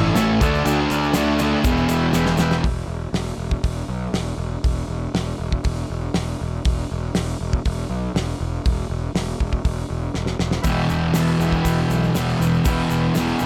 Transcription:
Already playing: picked electric bass G1, distorted electric guitar A2 E3 A3
0.14 picked electric bass A1, distorted electric guitar A2 E3 A3, transistor combo organ A4 C#5 E5, snare, ride, shaker
0.41 picked electric bass D2, distorted electric guitar D3 A3 D4, transistor combo organ A4 D5 F#5, kick, ride, shaker
0.55 shaker
0.65 picked electric bass D2, distorted electric guitar D3 A3 D4, ride, shaker
0.90 picked electric bass D2, transistor combo organ A4 D5, ride, shaker
0.94 transistor combo organ F#5
1.03 shaker
1.14 picked electric bass D2, distorted electric guitar D3 A3 D4, snare, ride, shaker
1.18 transistor combo organ A4 D5 F#5
1.39 distorted electric guitar D3 A3 D4, ride, shaker
1.44 transistor combo organ A4 D5 F#5
1.63 picked electric bass E1, distorted electric guitar E2 B2 E3, kick, ride, shaker
1.71 transistor combo organ B4 E5 G5
1.77 shaker
1.89 picked electric bass E1, transistor combo organ B4 E5, ride, shaker
1.95 transistor combo organ G5
2.13 picked electric bass E1, distorted electric guitar E2 B2 E3, transistor combo organ B4 E5, snare, shaker
2.17 transistor combo organ G5
2.26 snare, shaker
2.37 picked electric bass E1, distorted electric guitar E2 B2 E3, transistor combo organ B4 G5, snare, shaker
2.41 transistor combo organ E5
2.51 snare, shaker
2.64 picked electric bass E1, kick, open hi-hat
2.87 picked electric bass E1
3.13 picked electric bass E1, snare, open hi-hat
3.38 picked electric bass E1
3.51 kick
3.63 picked electric bass E1, kick, open hi-hat
3.88 picked electric bass B1
4.13 picked electric bass E1, snare, open hi-hat
4.37 picked electric bass E1
4.64 picked electric bass E1, kick, open hi-hat
4.88 picked electric bass E1
5.14 picked electric bass E1, snare, open hi-hat
5.39 picked electric bass E1
5.52 kick
5.64 picked electric bass E1, kick, open hi-hat
5.90 picked electric bass E1
6.14 picked electric bass E1, snare, open hi-hat
6.41 picked electric bass E1
6.65 picked electric bass E1, kick, open hi-hat
6.91 picked electric bass E1
7.15 picked electric bass E1, snare, open hi-hat
7.41 picked electric bass E1
7.53 kick
7.65 picked electric bass E1, kick, open hi-hat
7.89 picked electric bass B1
8.14 picked electric bass E1, snare, open hi-hat
8.40 picked electric bass E1
8.66 picked electric bass E1, kick, open hi-hat
8.89 picked electric bass E1
9.14 picked electric bass E1, snare, open hi-hat
9.40 picked electric bass E1, kick
9.53 kick
9.64 picked electric bass E1, kick, open hi-hat
9.90 picked electric bass E1
10.14 picked electric bass E1, snare
10.26 snare
10.39 picked electric bass E1, snare
10.51 snare
10.62 picked electric bass E1, distorted electric guitar E2, transistor combo organ B4 E5 G5, kick, open hi-hat, splash, shaker
10.67 distorted electric guitar B2 E3
10.88 picked electric bass E1, transistor combo organ B4 E5 G5, shaker
11.13 picked electric bass E1, distorted electric guitar E2 B2, transistor combo organ B4 E5 A5, snare, open hi-hat, shaker
11.18 distorted electric guitar E3
11.27 shaker
11.38 picked electric bass E1, distorted electric guitar E3, transistor combo organ B4 E5 G5, shaker
11.45 distorted electric guitar B2
11.53 kick, shaker
11.62 picked electric bass E1, transistor combo organ B4 E5 G5, kick, open hi-hat, shaker
11.87 picked electric bass B1, transistor combo organ B4 E5 G5, shaker
12.04 shaker
12.15 picked electric bass E1, distorted electric guitar E2 B2, transistor combo organ B4 E5 G5, snare, open hi-hat, shaker
12.20 distorted electric guitar E3
12.29 shaker
12.38 picked electric bass E1, distorted electric guitar E3, transistor combo organ B4 E5 G5, shaker
12.46 distorted electric guitar B2
12.54 shaker
12.65 picked electric bass E1, distorted electric guitar E2 B2, transistor combo organ B4 E5 G5, kick, open hi-hat, shaker
12.70 distorted electric guitar E3
12.90 picked electric bass E1, transistor combo organ B4 E5 G5, shaker
13.15 picked electric bass E1, distorted electric guitar E2 B2, transistor combo organ B4 E5 G5, snare, open hi-hat, shaker
13.21 distorted electric guitar E3
13.28 shaker
13.39 picked electric bass E1, distorted electric guitar E3, transistor combo organ B4 E5 G5, shaker

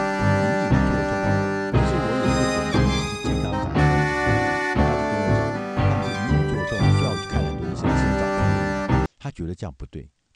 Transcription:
Already playing: bandoneon G3 D4
0.18 grand piano G1 G2 D#3 C4 D4 G4, double bass G1, string section C4 D4 D#4
0.70 grand piano C2 C3 D#3 C4 D4 G4, double bass C2, bandoneon G3 D4, string section C4 D4 D#4
1.22 grand piano G1 G2 D#3 C4 D4 G4, double bass G1, string section C4 D4 D#4
1.72 double bass C2, grand piano C2 C3 D#3 G#3 C4 G#4, bandoneon G#3 C4, string section C4 D#4 G#4
2.23 double bass C2, grand piano C2 C3 D#3 G#3 C4 G#4, string section C4 D#4 G#4, flute G#4, violin section D#6
2.36 flute D#5
2.72 double bass C2, grand piano C2 C3 D#3 G#3 C4 G#4, string section C4 D#4 G#4, flute C5, violin section C6 D6
2.86 flute G#4, violin section D6
3.00 violin section D#6
3.24 double bass C2, grand piano C2 C3 D#3 G#3 C4 G#4, string section C4 D#4 G#4
3.50 double bass C2, bandoneon C4 D#4
3.56 grand piano B1
3.62 grand piano C2
3.69 grand piano C#2
3.74 grand piano D2 D3 A3 C4 F#4, double bass D2, string section C4 D4 F#4, bandoneon D4 F#4
4.25 double bass A1, grand piano A1 A2 D3 A3 C4 F#4, string section C4 D4 F#4
4.75 double bass D2, grand piano D2 D3 A3 C4 F#4, bandoneon A3 D4, string section C4 D4 F#4
5.26 grand piano A1 A2 D3 A3 C4 F#4, double bass A1, string section C4 D4 F#4
5.54 bandoneon G3 B3
5.76 grand piano G1 G2 D3 G3 B3 G4, double bass G1, string section B3 D4 G4
6.02 flute G4, violin section D6
6.16 violin section C6
6.28 double bass D2, grand piano D2 D3 G3 B3 G4, string section B3 D4 G4, violin section B5
6.54 flute D5
6.68 violin section D#6
6.79 double bass G1, grand piano G1 G2 D3 G3 B3 G4, string section B3 D4 G4, flute B4, violin section D6
7.08 flute G4
7.31 grand piano D2 D3 G3 B3 G4, double bass D2, string section B3 D4 G4
7.58 double bass A#1, bandoneon G3 B3
7.65 grand piano A1
7.72 grand piano A#1
7.78 grand piano B1
7.83 grand piano C2 C3 D#3 C4 D4 G4, double bass C2, string section C4 D4 D#4
7.87 bandoneon G3 D4
8.36 grand piano G1 G2 D#3 C4 D4 G4, double bass G1, string section C4 D4 D#4
8.88 grand piano C2 C3 D#3 C4 D4 G4, double bass C2, bandoneon G3 D4, string section C4 D4 D#4

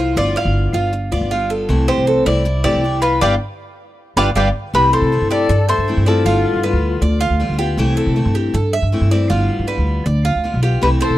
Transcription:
Already playing: upright bass C2, steel-string acoustic guitar E3 A3 C4 E4
0.00 cuban tres F4
0.16 upright bass G1, steel-string acoustic guitar G3 B3 F4, cuban tres F4 D5
0.36 cuban tres D5 F5
0.45 upright bass G1
0.73 upright bass G1, steel-string acoustic guitar B3 F4, cuban tres F4
0.93 muted steel-string acoustic guitar stroke
1.12 upright bass D2, steel-string acoustic guitar B3 F4, cuban tres D5
1.21 upright bass G1
1.31 steel-string acoustic guitar G3 B3 F4, cuban tres F4
1.50 cuban tres A4
1.69 upright bass C2, steel-string acoustic guitar C3 E3 A3 C4 E4
1.88 cuban tres G4 C5
1.98 upright bass C2
2.07 cuban tres A4
2.26 upright bass C2, steel-string acoustic guitar E3 A3 C4 E4, cuban tres E4 D5
2.45 muted steel-string acoustic guitar stroke
2.64 upright bass G2, steel-string acoustic guitar E3 A3 C4 E4, cuban tres G4 D5
2.74 upright bass C2
2.84 steel-string acoustic guitar E3 A3 C4 E4
3.02 cuban tres F4 B4
3.21 upright bass G1, steel-string acoustic guitar G3 B3 D4, cuban tres F4 G4 B4 D5 F5 G5
4.16 upright bass G1, steel-string acoustic guitar G3 B3 D4, cuban tres F4 G4 B4 D5 F5 G5
4.35 upright bass G1, steel-string acoustic guitar G3 B3 D4, cuban tres F4 G4 B4 D5 F5 G5
4.73 upright bass C2, steel-string acoustic guitar C3 E3 A3 C4 E4, flute G4, cuban tres B4
4.93 flute A4, cuban tres A4 C5
5.02 upright bass C3
5.12 steel-string acoustic guitar E3 A3 C4 E4
5.21 upright bass G2
5.30 cuban tres G4 D5, flute A4
5.49 upright bass G2, cuban tres A4, muted steel-string acoustic guitar stroke
5.68 flute A4, cuban tres C5 E5
5.78 upright bass G2
5.88 steel-string acoustic guitar E3 A3 C4 E4
5.97 upright bass G2
6.06 steel-string acoustic guitar E3 A3 C4 E4, flute F4, cuban tres A4 D5
6.25 upright bass G1, steel-string acoustic guitar G3 B3 F4, cuban tres F4
6.54 upright bass G2
6.63 steel-string acoustic guitar G3 B3 F4, cuban tres B4
6.73 upright bass D2
7.01 upright bass D2, cuban tres D5, muted steel-string acoustic guitar stroke
7.21 cuban tres F4
7.30 upright bass D2
7.40 steel-string acoustic guitar G3 B3 F4
7.49 upright bass D2
7.58 steel-string acoustic guitar B3 F4, cuban tres G4
7.77 upright bass C2, steel-string acoustic guitar C3 E3 A3 C4 E4
7.97 cuban tres A4
8.06 upright bass C3
8.16 steel-string acoustic guitar E3 A3 C4 E4
8.25 upright bass G2
8.35 cuban tres G4
8.54 upright bass G2, cuban tres A4, muted steel-string acoustic guitar stroke
8.73 cuban tres E5
8.82 upright bass G2
8.92 steel-string acoustic guitar E3 A3 C4 E4
9.01 upright bass G2
9.11 steel-string acoustic guitar E3 A3 C4 E4, cuban tres D5
9.30 upright bass G1, steel-string acoustic guitar G3 B3 F4, cuban tres F4
9.59 upright bass G2
9.67 steel-string acoustic guitar G3 B3 F4, cuban tres B4
9.78 upright bass D2
10.06 upright bass D2, cuban tres D5, muted steel-string acoustic guitar stroke
10.25 cuban tres F4
10.35 upright bass D2
10.44 steel-string acoustic guitar G3 B3 F4
10.54 upright bass B1
10.63 steel-string acoustic guitar B3 F4, cuban tres G4
10.81 upright bass C2, steel-string acoustic guitar C3 E3 A3 C4 E4, flute G4, cuban tres B4
11.01 cuban tres A4 C5, flute A4
11.10 upright bass C3

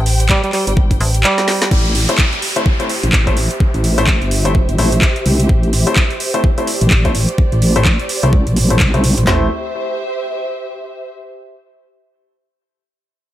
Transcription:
Already playing: fm bass A1, string section G4 C5 G5
0.06 open hi-hat
0.20 closed hi-hat
0.29 alto saxophone G3, kick, clap
0.44 alto saxophone G3, closed hi-hat
0.53 alto saxophone G3, clap, open hi-hat
0.67 wobble bass G1, alto saxophone G3, closed hi-hat
0.77 kick
0.91 kick, closed hi-hat
1.00 fm bass A1, open hi-hat
1.14 closed hi-hat
1.24 alto saxophone G3, clap
1.38 snare, closed hi-hat
1.48 snare, open hi-hat
1.62 snare, closed hi-hat
1.71 wobble bass A1, string section G4, kick, crash, downlifter
1.85 closed hi-hat
1.95 open hi-hat
2.09 grand piano A3 C4 E4 C5, closed hi-hat
2.18 kick, clap
2.33 closed hi-hat
2.42 open hi-hat
2.54 grand piano A3 C4 E4 C5, string section C5, closed hi-hat
2.66 kick
2.80 grand piano A3 C4 E4 C5, closed hi-hat
2.89 open hi-hat
3.03 wobble bass A1, closed hi-hat
3.13 wobble bass A1, kick, clap
3.26 grand piano A3 C4 E4 C5, string section E5, kick, closed hi-hat
3.37 open hi-hat
3.51 closed hi-hat
3.60 kick
3.74 wobble bass A1, closed hi-hat
3.84 open hi-hat
3.98 grand piano A3 C4 E4 C5, closed hi-hat
4.07 kick, clap
4.22 wobble bass G1, closed hi-hat
4.31 open hi-hat
4.45 grand piano A3 C4 E4 C5, closed hi-hat
4.55 kick
4.69 wobble bass G1, closed hi-hat
4.78 wobble bass A1, grand piano A3 C4 E4 C5, open hi-hat
4.92 closed hi-hat
5.02 kick, clap
5.16 closed hi-hat
5.26 wobble bass C2, open hi-hat
5.40 closed hi-hat
5.49 wobble bass A1, kick
5.63 closed hi-hat
5.73 open hi-hat
5.87 grand piano A3 C4 E4 C5, closed hi-hat
5.96 kick, clap
6.10 closed hi-hat
6.20 open hi-hat
6.34 grand piano A3 C4 E4 C5, closed hi-hat
6.44 kick
6.57 grand piano A3 C4 E4 C5, string section D5, closed hi-hat
6.67 open hi-hat
6.81 wobble bass A1, closed hi-hat
6.90 wobble bass A1, kick, clap
7.05 grand piano A3 C4 E4 C5, kick, closed hi-hat
7.15 open hi-hat
7.29 closed hi-hat
7.38 kick
7.52 wobble bass A1, closed hi-hat
7.62 open hi-hat
7.76 grand piano A3 C4 E4 C5, closed hi-hat
7.85 kick, clap
7.99 closed hi-hat
8.09 open hi-hat
8.23 wobble bass C2, grand piano A3 C4 E4 C5, closed hi-hat
8.33 kick
8.47 wobble bass A1, closed hi-hat
8.56 open hi-hat
8.70 grand piano A3 C4 E4 C5, closed hi-hat
8.79 wobble bass B1, kick, clap
8.94 grand piano A3 C4 E4 C5, closed hi-hat
9.04 open hi-hat
9.18 wobble bass A1, closed hi-hat
9.27 wobble bass A1, grand piano A3 C4 E4 C5, string section G4, snare, clap, floor tom
9.36 string section C5
9.43 string section E5

